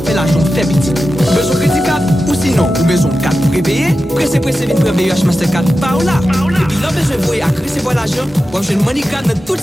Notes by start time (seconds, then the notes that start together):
0.06 B1 D5
0.35 F#3
0.62 C#4
0.87 F#4
1.16 B4
1.27 E5
1.43 F#4
1.69 C#4 F#5
1.99 F#3
2.30 F#2
2.58 B1 E5
2.91 G#3
3.23 C#4
3.57 E4
3.94 G#4
4.10 B4
4.31 E4
4.70 C#4 C#5
5.11 G#3
5.53 B2
5.91 B1 F#2 B4
7.14 F#4 B4
7.18 D5